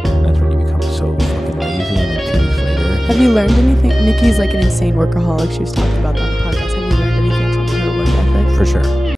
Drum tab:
HH |x-xx-xx-xx-x|x-xx-xx-xx-x|
SD |---o----oo--|---o-----o--|
BD |o----oo----o|o----oo-----|